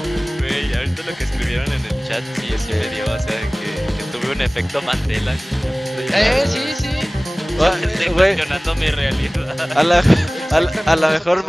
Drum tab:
RD |x-x-x-x-x-x---xx|x-x-x-x-x-x-xxx-|xx-xx-x-x-x---x-|x-x-x-x-x-x-xxx-|
HH |----------------|----------------|------------o---|----------------|
TB |xxxxxxxxxxxxxxxx|xxxxxxxxxxxxxxxx|xxxxxxxxxxxxxxxx|xxxxxxxxxxxxxxxx|
CP |----x-------x---|----x-------x---|----x-------x---|----x-------x---|
SD |-o--o---------o-|----oo------o-oo|-oo-o-----o-o--o|----oo------o--o|
BD |---o--o-----oo--|o---------oo----|------o----o----|o---------oo----|

RD |x-x-x-x-x-x-x-xx|x-x-x-x-x-x-xxx-|
HH |----------------|----------------|
TB |xxxxxxxxxxxxxxxx|xxxxxxxxxxxxxxxx|
CP |----x-------x---|----x-------x---|
SD |-o--o---------o-|----oo------o--o|
BD |---o--o-----oo--|o---------oo----|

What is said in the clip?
Güey, ahorita lo que escribieron en el chat sí, ¿De sí qué? me dio, o sea, que, que tuve un efecto Mandela, güey, ya me estoy... Eh, sí, sí. estoy güey. cuestionando mi realidad. A la, a la, a mejor pasó.